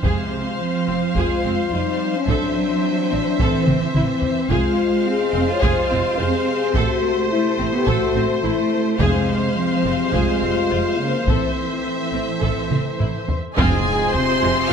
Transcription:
0.03 double bass section F1, cello section C3, trombone section F3 C4, french horn section G#3, viola section G#4, violin section C5 F5, taiko
0.59 cello section F3, french horn section C4
0.88 double bass section F1, viola section C4
1.16 double bass section F1, cello section G#3, french horn section F4, viola section G#4, taiko
1.44 double bass section F1, viola section C4
1.72 double bass section F1, cello section G3, french horn section D#4, viola section F4
2.14 cello section F3, french horn section C#4
2.27 double bass section A1, trombone section E3, cello section F#3, french horn section D4, viola section A4, violin section E5, taiko
3.12 double bass section A1, viola section C4
3.39 double bass section A1, cello section E3, french horn section C4, viola section A4, taiko
3.67 double bass section A1, viola section C4, taiko mid
3.94 double bass section A1, cello section E3, french horn section C4, viola section E4, taiko mid
4.22 taiko low
4.50 double bass section F1, trombone section C3 G#3, cello section G#3, french horn section F4, viola section G#4, violin section C5 F5, taiko
5.06 cello section C4, french horn section G#4
5.35 double bass section F1, viola section C4
5.48 cello section F4, french horn section C#5
5.62 double bass section F1, cello section F4, viola section G#4, french horn section C5, taiko
5.91 double bass section F1, viola section C4
6.18 double bass section F1, cello section C4, viola section F4, french horn section G#4
6.74 double bass section A1, cello section A3, trombone section A3, french horn section F#4, viola section A4, violin section C5, taiko
7.31 cello section A3, french horn section E4
7.59 double bass section A1, viola section C4
7.74 cello section B3, french horn section G4
7.87 double bass section A1, cello section A3, french horn section F#4, viola section A4, taiko
8.15 double bass section A1, viola section C4
8.43 double bass section A1, cello section A3, french horn section E4, viola section E4
8.99 double bass section F1, timpani F2, cello section C3, trombone section C3 G#3, french horn section G#3, viola section G#4, violin section C5 F5, taiko
9.56 cello section F3, french horn section C4
9.85 double bass section F1, viola section C4
10.12 double bass section F1, cello section G#3, french horn section F4, viola section G#4, taiko
10.42 double bass section F1, viola section C4
10.71 double bass section F1, viola section F4
10.98 cello section C#3, french horn section A#3
11.27 double bass section A1, trombone section E3 A3, cello section E3, french horn section C4, viola section A4, violin section E5, taiko
12.14 double bass section A1, viola section C4
12.42 double bass section A1, viola section A4, taiko
12.71 double bass section A1, viola section C4, taiko mid
13.00 double bass section A1, viola section E4, taiko low-mid
13.29 taiko low
13.56 double bass section F1, cello section F2, timpani F2, trombone section G#2, french horn section G#3, string section C4 F4 G#4 C5, viola section C4 F4, violin section G#4 G#5, trumpet section G#4, taiko, impact
14.12 trombone section C3, french horn section C4, violin section C5 C6, trumpet section C5, taiko low
14.43 double bass section F1, cello section F2, viola section F3 G#3
14.69 french horn section F4, violin section F5

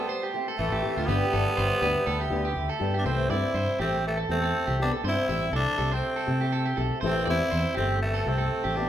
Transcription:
Already playing: alto saxophone G3, tenor saxophone B3, accordion G5 A5 C6
0.09 clean electric guitar C5
0.23 clean electric guitar G4
0.34 steel-string acoustic guitar A3 C4 G4
0.48 clean electric guitar A4
0.58 fingered electric bass A1, alto saxophone E3, tenor saxophone A3
0.72 fingered electric bass A1, clean electric guitar G4
0.83 steel-string acoustic guitar A3 C4 G4
0.97 fingered electric bass D2, clean electric guitar F4
1.06 fingered electric bass G1, steel-string acoustic guitar E3 B3 D4 G4, alto saxophone G3, tenor saxophone B3, clean electric guitar G4, accordion E5 B5
1.33 fingered electric bass G1, steel-string acoustic guitar B3 D4 G4, clean electric guitar A4
1.57 fingered electric bass G1, clean electric guitar C5
1.82 fingered electric bass D2, steel-string acoustic guitar B3 D4 G4, clean electric guitar B4
2.07 fingered electric bass D2, clean electric guitar A4
2.20 clean electric guitar G4
2.30 fingered electric bass D2, steel-string acoustic guitar B3 D4 G4
2.45 clean electric guitar G4
2.56 fingered electric bass D2
2.69 clean electric guitar A4
2.80 fingered electric bass G2, steel-string acoustic guitar B3 D4 G4
2.94 clean electric guitar G4
2.99 alto saxophone B3, tenor saxophone D4
3.04 fingered electric bass C2, steel-string acoustic guitar E3 A3 G4, alto saxophone A3, tenor saxophone C4, clean electric guitar C5, muted steel-string acoustic guitar stroke
3.30 fingered electric bass G2, steel-string acoustic guitar A3 C4 G4, alto saxophone C4, tenor saxophone E4, clean electric guitar D5
3.54 fingered electric bass G2, clean electric guitar C5
3.79 fingered electric bass A1, alto saxophone A3, steel-string acoustic guitar A3 C4 G4, tenor saxophone C4, clean electric guitar G4
4.06 alto saxophone E3, tenor saxophone A3
4.17 clean electric guitar A4
4.29 fingered electric bass E2, steel-string acoustic guitar A3 C4 G4, alto saxophone A3, tenor saxophone C4
4.42 clean electric guitar A4
4.67 fingered electric bass C2, clean electric guitar G4
4.80 steel-string acoustic guitar A3 C4 G4, alto saxophone B3, tenor saxophone D4
4.93 clean electric guitar A4
5.04 fingered electric bass G2, alto saxophone C4, clean electric guitar C5
5.08 tenor saxophone E4
5.29 fingered electric bass A1, steel-string acoustic guitar A3 C4 G4, clean electric guitar E5
5.52 fingered electric bass C2, alto saxophone A3, tenor saxophone D4, clean electric guitar A4
5.78 fingered electric bass C2, steel-string acoustic guitar A3 C4 G4, clean electric guitar A4
5.92 alto saxophone A3, tenor saxophone C4, clean electric guitar C5
6.16 clean electric guitar A4
6.27 fingered electric bass C3, steel-string acoustic guitar A3 G4, muted steel-string acoustic guitar stroke
6.41 clean electric guitar G4
6.52 clean electric guitar A4
6.66 clean electric guitar G4
6.77 fingered electric bass B1, steel-string acoustic guitar A3 C4 G4, clean electric guitar A4
7.01 fingered electric bass A1, steel-string acoustic guitar E3 A3 C4 G4, alto saxophone A3, clean electric guitar C5
7.05 tenor saxophone C4
7.25 fingered electric bass E2, steel-string acoustic guitar A3 C4 G4, alto saxophone C4, clean electric guitar D5
7.30 tenor saxophone E4
7.51 fingered electric bass E2, clean electric guitar C5
7.75 fingered electric bass G1, alto saxophone A3, tenor saxophone C4, steel-string acoustic guitar C4 G4, clean electric guitar G4
7.79 steel-string acoustic guitar A3
8.02 alto saxophone E3, tenor saxophone A3
8.14 clean electric guitar A4
8.26 fingered electric bass C2, steel-string acoustic guitar A3 C4 G4, alto saxophone A3, tenor saxophone C4
8.38 clean electric guitar A4
8.64 fingered electric bass A1, clean electric guitar G4
8.76 steel-string acoustic guitar A3 C4 G4, alto saxophone B3, tenor saxophone D4

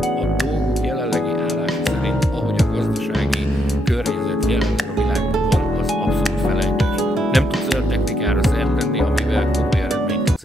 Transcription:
Already playing: grand piano E3 B3 D4 G#4, ambient pad E3 B3 D4 F#4 G#4
0.03 synth bell F#5, closed hi-hat
0.22 analog synth bass G#1
0.40 finger snap, closed hi-hat
0.76 closed hi-hat
1.11 grand piano E3 B3 D4 G#4, closed hi-hat
1.50 closed hi-hat
1.68 cross-stick
1.85 analog synth bass C2, grand piano D3 C4 D4 A#4, finger snap, closed hi-hat
1.91 grand piano D#3
2.22 kick, closed hi-hat
2.41 analog synth bass G#1
2.58 analog synth bass A1, grand piano E3 A3 C#4 G#4, ambient pad A3 C#4 G#4, kick, closed hi-hat
2.96 closed hi-hat
3.14 analog synth bass C#2, cross-stick
3.33 finger snap, closed hi-hat
3.69 closed hi-hat
3.87 kick
4.04 grand piano E3 A3 C#4 G#4, closed hi-hat
4.42 analog synth bass A1, closed hi-hat
4.61 cross-stick
4.79 finger snap, closed hi-hat
4.97 analog synth bass B1, nylon-string guitar G#4
5.15 analog synth bass D#1, nylon-string guitar C#5, closed hi-hat
5.34 nylon-string guitar A4
5.51 analog synth bass E1, grand piano E3 G#3 D4 F#4, ambient pad E3 B3 D4 F#4 G#4, kick, closed hi-hat
5.89 synth bell G#5, closed hi-hat
6.06 analog synth bass F#1, grand piano E3 G#3 D4 G#4
6.25 finger snap, closed hi-hat
6.43 grand piano E3 F#3 D4 F#4
6.50 grand piano G#3
6.62 closed hi-hat
6.80 nylon-string guitar B4, kick
6.98 nylon-string guitar G#4, closed hi-hat
7.16 nylon-string guitar E4
7.35 kick, closed hi-hat
7.54 cross-stick
7.71 analog synth bass G#1, finger snap, closed hi-hat
8.07 closed hi-hat
8.26 analog synth bass A#1
8.44 analog synth bass B1, grand piano D3 B3 C#4 G#4, ambient pad G#3 F#4, kick, closed hi-hat
8.81 closed hi-hat
8.99 analog synth bass C#2, grand piano B3 C#4 D4 G#4
9.18 finger snap, closed hi-hat
9.35 grand piano B3 C#4 D4 F#4
9.55 closed hi-hat
9.73 kick
9.91 nylon-string guitar D5, closed hi-hat
10.09 nylon-string guitar C#5
10.27 analog synth bass A1, nylon-string guitar B4, kick, closed hi-hat

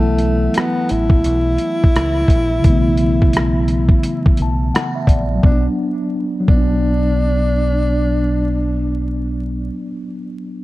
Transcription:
Already playing: fingered electric bass B1, tine electric piano E3 F#3 A3 B3 E4 E5 F#5 A5, tenor saxophone A3
0.18 closed hi-hat
0.54 tenor saxophone B3, cross-stick, closed hi-hat
0.89 fingered electric bass A1, tenor saxophone E4, closed hi-hat
1.10 kick
1.24 fingered electric bass B1, closed hi-hat
1.58 closed hi-hat
1.84 kick
1.96 fingered electric bass C#2, cross-stick, closed hi-hat
2.28 fingered electric bass A#1, kick, closed hi-hat
2.61 tine electric piano C#3 E3 F#3, kick, closed hi-hat
2.65 fingered electric bass B1, tine electric piano A3
2.69 tine electric piano B3
2.97 closed hi-hat
3.22 kick
3.33 cross-stick, closed hi-hat
3.68 closed hi-hat
3.89 kick
4.03 closed hi-hat
4.26 muted fingered electric bass stroke, kick
4.37 fingered electric bass B1, closed hi-hat
4.42 tine electric piano A5
4.75 tine electric piano F#5, cross-stick, closed hi-hat
4.96 tine electric piano E5
5.07 fingered electric bass A#1, tine electric piano D5, kick, closed hi-hat
5.35 tine electric piano F#3
5.43 fingered electric bass B1, tine electric piano B3, tenor saxophone D4, kick
5.52 tine electric piano D4
6.40 tine electric piano F#3
6.48 fingered electric bass B1, tine electric piano B3, tenor saxophone D4, kick
6.57 tine electric piano D4

